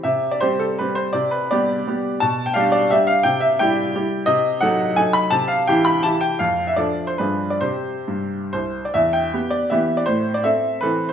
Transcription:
\new Staff \with { instrumentName = "Grand piano" } { \time 3/4 \key c \major \tempo 4 = 166 << { e''8. d''16 c''8 a'8 b'8 c''8 | d''8 b'8 d''2 | a''8. g''16 f''8 d''8 e''8 f''8 | g''8 e''8 g''2 |
ees''4 ges''4 aes''8 b''8 | a''8 f''8 g''8 b''8 a''8 g''8 | f''8. e''16 d''8. c''16 b'8. d''16 | c''2 c''8. d''16 |
e''8 g''4 d''8 e''8. d''16 | c''8. d''16 e''4 b'8. c''16 | } \\ { c4 <g c' g'>4 <g c' g'>4 | c4 <g b g'>4 <g b g'>4 | b,4 <g d' g'>4 <g d' g'>4 | c4 <g e' g'>4 <g e' g'>4 |
c4 <ges ees' a'>4 <ges ees' a'>4 | c4 <e e' g'>4 <e e' g'>4 | f,4 <f d' a'>4 <g, f d' aes'>4 | <c c' g'>4 g,4 c,4 |
e,4 <b g'>4 <e b g'>4 | a,4 <c' a'>4 <e c' a'>4 | } >> }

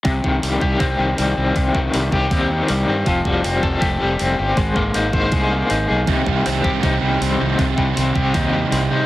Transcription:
<<
  \new Staff \with { instrumentName = "Overdriven electric guitar" } { \time 4/4 \key c \minor \tempo 4 = 159 c8 ees8 g8 g'8 c'8 ees8 g8 c'8 | c8 ees8 g8 g'8 c'8 ees8 g8 c'8 | f8 g8 c'8 a'8 g'8 g8 c'8 g'8 | aes8 bes8 ees'8 c''8 aes'8 bes8 ees'8 aes'8 |
c8 g8 c'8 g'8 ees'8 g8 c'8 ees'8 | c8 g8 c'8 g'8 ees'8 g8 c'8 ees'8 | }
  \new Staff \with { instrumentName = "Distorted electric guitar" } { \clef bass \time 4/4 \key c \minor r1 | r1 | r1 | r1 |
<c ees g c' g'>1~ | <c ees g c' g'>1 | }
  \new Staff \with { instrumentName = "Fingered electric bass" } { \clef bass \time 4/4 \key c \minor c,8 c,8 c,8 c,8 c,8 c,8 c,8 c,8 | c,8 c,8 c,8 c,8 ees,4 c,8 g,8 | f,,8 f,,8 f,,8 f,,8 f,,8 f,,8 f,,8 g,,8 | aes,,8 aes,,8 aes,,8 aes,,8 c,4 aes,,8 b,,8 |
c,8 c,8 c,8 c,8 c,8 c,8 c,8 c,8 | c,8 c,8 c,8 c,8 ees,4 c,8 c8 | }
  \new DrumStaff \with { instrumentName = "Drums" } \drummode { \time 4/4 <hho bd>8 bd8 hho8 bd8 <hho bd>4 hho4 | <hho bd>8 bd8 hho8 bd8 <hho bd>4 hho4 | <hho bd>8 bd8 hho8 bd8 <hho bd>4 hho4 | <hho bd>8 bd8 hho8 bd8 <hho bd>4 hho4 |
<hho bd>8 bd8 hho8 bd8 <hho bd>4 hho4 | <hho bd>8 bd8 hho8 bd8 <hho bd>4 hho4 | }
>>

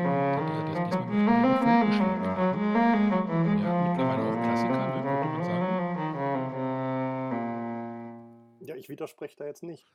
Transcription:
\new Staff \with { instrumentName = "Cello" } { \clef bass \time 3/4 \key bes \minor \tempo 4 = 83 des8 ees8 f16 ges16 aes16 bes16 c'16 bes16 aes16 ges16 | ges,16 ges16 aes16 bes16 aes16 ges16 e16 aes16 f8 c16 a,16 | bes,8 c8 des16 ees16 f16 ges16 f16 ees16 des16 c16 | c4 bes,4 r4 | }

